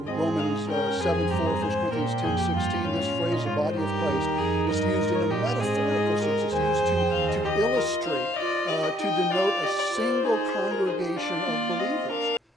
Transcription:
0.07 0.96 G#2 medium
0.07 0.36 C4 medium
0.07 0.65 G#4 medium
0.07 0.15 D#5 medium
0.38 0.68 D#4 medium
0.38 0.46 F5 medium
0.69 1.01 C#4 medium
0.69 1.02 A#4 medium
0.69 0.99 G5 medium
0.99 1.32 F2 medium
0.99 1.93 C4 medium
0.99 1.32 G#4 medium
0.99 1.30 G#5 medium
1.30 1.63 G2 medium
1.30 1.47 G4 medium
1.30 1.63 A#5 medium
1.46 1.63 G#4 medium
1.61 1.92 G#2 medium
1.61 1.91 C5 medium
1.61 1.92 G#5 medium
1.91 2.25 A#2 medium
1.91 2.84 A#3 medium
1.91 2.00 A#4 medium
1.91 2.83 G5 medium
2.23 2.55 F2 medium
2.23 2.38 G#4 medium
2.38 2.45 G4 medium
2.54 2.86 G2 medium
2.54 2.86 F4 medium
2.83 3.15 G#2 medium
2.83 3.45 C#4 medium
2.83 3.78 F4 medium
2.83 3.33 F5 medium
3.15 3.47 A#2 medium
3.32 3.48 D#5 medium
3.46 3.78 G#2 medium
3.46 3.54 F4 medium
3.46 3.61 C#5 medium
3.62 3.79 C5 medium
3.76 4.09 G2 medium
3.76 5.60 D#4 medium
3.76 4.40 G4 medium
3.76 4.70 A#4 medium
4.08 4.40 D#2 medium
4.38 4.69 F2 medium
4.38 4.69 G#4 medium
4.69 5.02 G2 medium
4.69 5.32 A#4 medium
4.69 5.14 D#5 medium
5.00 5.32 G#2 medium
5.15 5.21 C#5 medium
5.30 5.63 A#2 medium
5.30 5.62 G4 medium
5.30 5.44 D#5 medium
5.45 5.51 F5 medium
5.59 6.52 G#2 medium
5.59 5.77 C4 medium
5.59 6.21 G#4 medium
5.59 6.50 D#5 medium
5.76 5.93 C#4 medium
5.91 6.07 D#4 medium
6.06 6.21 F4 medium
6.21 6.28 G4 medium
6.21 6.52 A#4 medium
6.37 7.45 G#4 medium
6.52 6.83 D#2 medium
6.52 7.43 C5 medium
6.52 6.97 G#5 medium
6.83 7.13 F2 medium
6.97 7.12 G5 medium
7.13 7.44 D#2 medium
7.13 7.28 F5 medium
7.28 7.34 D#5 medium
7.43 7.77 G4 medium
7.43 7.53 G4 medium
7.43 8.04 D#5 loud
7.75 8.06 F4 medium
7.75 7.83 A#4 medium
8.05 8.14 D#4 medium
8.05 8.36 C5 medium
8.05 8.37 F5 medium
8.36 8.70 F4 medium
8.36 8.69 D5 medium
8.36 8.67 D#5 medium
8.67 9.01 G4 medium
8.67 8.74 D5 medium
8.67 8.98 D#5 medium
8.83 8.89 D#5 medium
8.99 9.30 D#4 medium
8.99 9.31 D#5 medium
8.99 9.33 G5 medium
9.30 9.61 F4 medium
9.30 10.22 D5 medium
9.30 9.62 F5 medium
9.62 9.92 G4 medium
9.62 9.69 D#5 medium
9.79 9.85 D5 medium
9.92 10.25 F4 medium
9.92 10.26 C5 medium
10.23 10.55 D#4 medium
10.23 10.86 G#4 medium
10.23 10.73 C5 medium
10.55 10.88 F4 medium
10.71 10.86 A#4 medium
10.86 11.17 D#4 medium
10.86 10.92 G#4 medium
10.86 10.95 C5 medium
11.01 11.18 G4 medium
11.16 11.49 D4 medium
11.16 12.11 F4 medium
11.16 11.81 D5 loud
11.47 11.80 A#3 medium
11.79 12.12 C4 medium
11.79 12.10 D#5 medium
12.10 12.37 D4 medium
12.10 12.37 A#4 medium
12.10 12.37 F5 medium

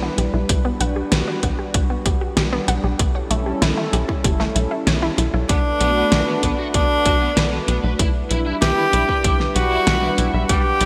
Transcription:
0.00 5.45 G3 medium
0.00 0.09 B3 medium
0.00 2.95 D4 medium
0.00 0.47 E4 medium
0.00 2.95 B4 medium
0.18 0.30 B1 medium
0.18 0.30 G4 medium
0.18 closed hi-hat medium
0.33 0.45 B1 medium
0.33 0.41 E4 medium
0.49 0.72 B1 loud
0.49 2.97 F#4 medium
0.49 0.61 G4 medium
0.49 kick loud
0.49 closed hi-hat medium
0.65 0.72 B3 loud
0.80 1.04 B1 loud
0.80 0.92 F#5 medium
0.80 closed hi-hat medium
0.96 1.11 G4 medium
1.12 1.23 B1 medium
1.12 1.23 B3 medium
1.12 snare loud
1.12 closed hi-hat medium
1.27 1.39 D5 medium
1.43 1.55 B1 loud
1.43 1.50 B3 loud
1.43 kick medium
1.43 closed hi-hat medium
1.59 1.70 G4 medium
1.74 1.97 B1 medium
1.74 1.89 F#4 medium
1.74 kick loud
1.74 closed hi-hat loud
1.90 1.97 B3 medium
2.06 2.29 B1 medium
2.06 2.17 G4 medium
2.06 kick loud
2.06 closed hi-hat medium
2.21 2.28 F#4 medium
2.37 2.60 B1 medium
2.37 2.48 G4 medium
2.37 snare loud
2.37 closed hi-hat medium
2.53 2.59 B3 loud
2.68 2.80 B1 medium
2.68 2.80 F#5 loud
2.68 closed hi-hat medium
2.84 2.95 B1 medium
2.84 2.99 G4 medium
2.99 3.22 B1 loud
2.99 3.11 A3 medium
2.99 5.47 C#4 medium
2.99 5.47 E4 medium
2.99 5.47 A4 medium
2.99 kick loud
2.99 closed hi-hat medium
3.15 3.26 C#5 medium
3.30 3.54 B1 medium
3.30 3.37 A3 medium
3.30 closed hi-hat medium
3.46 3.58 G4 medium
3.62 3.73 B1 medium
3.62 3.77 E4 medium
3.62 snare loud
3.62 closed hi-hat medium
3.77 3.84 A3 medium
3.93 4.05 B1 loud
3.93 4.04 G4 medium
3.93 closed hi-hat medium
4.09 4.16 E4 medium
4.09 kick medium
4.24 4.47 F#1 medium
4.24 4.36 G4 medium
4.24 kick loud
4.24 closed hi-hat medium
4.40 4.47 A3 loud
4.40 snare soft
4.56 4.67 B1 medium
4.56 4.67 A3 medium
4.56 closed hi-hat medium
4.71 4.83 E4 medium
4.87 5.10 B1 loud
4.87 5.02 C#5 medium
4.87 snare loud
4.87 closed hi-hat medium
5.02 5.14 E4 loud
5.18 5.30 B1 loud
5.18 5.32 E4 medium
5.18 closed hi-hat medium
5.34 5.45 B1 loud
5.34 5.45 E4 medium
5.49 5.72 B1 medium
5.49 7.97 A3 medium
5.49 5.57 B3 medium
5.49 6.62 D4 loud
5.49 7.97 D4 medium
5.49 7.97 F#4 medium
5.49 7.97 B4 medium
5.49 kick loud
5.49 closed hi-hat medium
5.80 6.04 B1 medium
5.80 5.88 B3 medium
5.80 closed hi-hat medium
5.96 6.04 B3 medium
6.12 6.23 B1 medium
6.12 6.20 F#4 medium
6.12 snare loud
6.12 closed hi-hat medium
6.27 6.32 B3 medium
6.43 6.55 B1 loud
6.43 6.51 B3 medium
6.43 kick medium
6.43 closed hi-hat medium
6.59 6.66 F#4 medium
6.74 6.97 B1 medium
6.74 6.82 B3 medium
6.74 7.56 D4 loud
6.74 kick loud
6.74 closed hi-hat medium
7.05 7.29 B1 medium
7.05 7.13 F#4 medium
7.05 kick loud
7.05 closed hi-hat medium
7.21 7.29 B3 medium
7.37 7.60 B1 medium
7.37 7.41 B4 loud
7.37 snare loud
7.37 closed hi-hat medium
7.52 7.57 B3 medium
7.68 7.80 B1 medium
7.68 7.76 B3 loud
7.68 closed hi-hat medium
7.84 7.95 B1 medium
7.84 7.91 B4 medium
7.99 8.22 B1 loud
7.99 10.85 G3 medium
7.99 10.85 D4 medium
7.99 8.07 E4 medium
7.99 10.47 E4 medium
7.99 10.85 B4 medium
7.99 kick loud
7.99 closed hi-hat medium
8.31 8.54 B1 medium
8.31 8.38 E4 medium
8.31 closed hi-hat medium
8.46 8.54 E4 medium
8.62 8.73 B1 medium
8.62 9.43 G4 loud
8.62 8.70 B4 medium
8.62 snare loud
8.62 closed hi-hat medium
8.77 8.82 E4 medium
8.93 9.05 B1 loud
8.93 9.01 E4 loud
8.93 closed hi-hat medium
9.09 9.17 B4 medium
9.09 kick medium
9.24 9.47 B1 medium
9.24 9.32 E4 medium
9.24 kick loud
9.24 closed hi-hat medium
9.40 snare soft
9.55 9.79 B1 medium
9.55 10.37 F#4 loud
9.55 9.63 B4 medium
9.55 closed hi-hat medium
9.71 9.79 E4 medium
9.87 10.10 B1 medium
9.87 9.92 E5 loud
9.87 snare loud
9.87 closed hi-hat medium
10.03 10.07 E4 medium
10.18 10.30 B1 medium
10.18 10.26 E4 medium
10.18 closed hi-hat medium
10.34 10.45 B1 medium
10.34 10.42 E5 medium
10.49 10.72 B1 loud
10.49 10.57 G3 medium
10.49 10.85 G4 loud
10.49 10.85 F#5 medium
10.49 kick loud
10.49 closed hi-hat medium
10.81 10.85 B1 medium
10.81 10.85 G3 medium
10.81 closed hi-hat medium

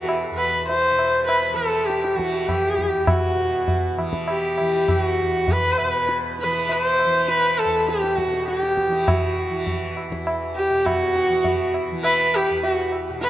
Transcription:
0.00 0.31 E2 medium
0.00 0.91 B2 medium
0.00 1.54 E3 medium
0.09 tabla na medium
0.31 2.75 E2 medium
0.37 0.66 B4 medium
0.37 tabla na medium
0.68 1.24 C5 medium
0.68 tabla tin medium
0.91 3.35 B2 medium
0.99 tabla na medium
1.26 1.55 B4 medium
1.26 tabla na medium
1.54 2.15 E3 medium
1.54 1.87 A4 medium
1.86 2.18 G4 medium
1.86 tabla te medium
2.04 tabla te medium
2.15 3.97 E3 medium
2.15 2.49 F#4 medium
2.19 tabla ke medium
2.33 tabla te soft
2.48 3.08 G4 medium
2.48 tabla na medium
2.48 tabla ge medium
2.75 5.20 E2 medium
2.75 tabla ge soft
3.07 3.95 F#4 medium
3.07 tabla na loud
3.07 tabla ge medium
3.36 5.81 B2 medium
3.68 tabla tin medium
3.68 tabla ge medium
3.97 4.59 E3 medium
3.97 tabla na medium
4.13 tabla ke medium
4.28 4.93 G4 medium
4.28 tabla na medium
4.58 6.44 E3 medium
4.58 tabla na medium
4.88 5.53 F#4 medium
4.88 tabla na medium
4.88 tabla ge medium
5.21 7.64 E2 medium
5.48 6.10 B4 medium
5.48 tabla tin medium
5.48 tabla ge medium
5.78 8.26 B2 medium
5.78 tabla na soft
6.09 tabla te medium
6.39 6.73 B4 medium
6.39 tabla te medium
6.44 7.04 E3 medium
6.69 7.30 C5 loud
6.69 tabla tin medium
6.99 tabla na medium
7.04 8.87 E3 medium
7.28 7.60 B4 medium
7.28 tabla te medium
7.58 7.88 A4 medium
7.58 tabla te soft
7.65 10.08 E2 medium
7.88 8.20 G4 medium
7.88 tabla te medium
8.04 tabla te medium
8.18 8.47 F#4 medium
8.18 tabla ke medium
8.27 10.70 B2 medium
8.34 tabla te medium
8.48 9.09 G4 medium
8.48 tabla te medium
8.63 tabla te medium
8.77 tabla ke medium
8.87 9.49 E3 medium
8.93 tabla te medium
9.07 9.96 F#4 medium
9.07 tabla na medium
9.07 tabla ge medium
9.49 11.29 E3 medium
9.67 tabla tin medium
9.67 tabla ge medium
9.97 tabla na medium
10.09 12.49 E2 medium
10.09 tabla ke medium
10.27 tabla na medium
10.56 10.87 G4 medium
10.70 13.09 B2 medium
10.86 11.74 F#4 medium
10.86 tabla na medium
10.86 tabla ge medium
11.16 tabla te medium
11.29 11.91 E3 medium
11.44 tabla tin medium
11.44 tabla ge medium
11.74 tabla na medium
11.91 13.30 E3 medium
12.04 12.37 B4 medium
12.04 tabla na medium
12.35 12.62 G4 medium
12.35 tabla na medium
12.50 13.30 E2 soft
12.63 12.90 F#4 medium
12.63 tabla tin medium
12.92 tabla na medium
13.10 13.30 B2 medium
13.21 13.30 B4 medium
13.21 tabla te medium

